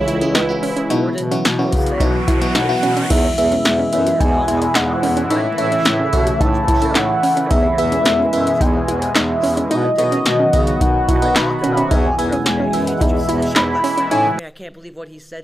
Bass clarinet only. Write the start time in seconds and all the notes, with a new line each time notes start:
0.08 C#2
0.35 C#2
0.90 B2
1.18 B2
1.45 B2
1.73 C#3
2.00 B2
2.28 B2
2.55 B2
2.83 B2
3.10 E2
3.38 E2
3.65 E2
3.93 F#2
4.20 E2
4.48 E2
4.75 E2
5.03 E2
5.31 A2
5.58 A2
5.86 A2
6.13 B2
6.40 A2
6.68 A2
6.96 A2
7.51 E2
7.78 E2
8.06 E2
8.33 F#2
8.61 E2
8.88 E2
9.16 E2
9.43 E2
9.71 B2
9.98 B2
10.26 B2
10.54 C#3
10.81 B2
11.08 B2
11.36 B2
11.64 B2
11.91 E2
12.19 E2
12.46 E2
12.74 F#2
13.01 E2
13.29 E2
13.56 E2
14.11 A2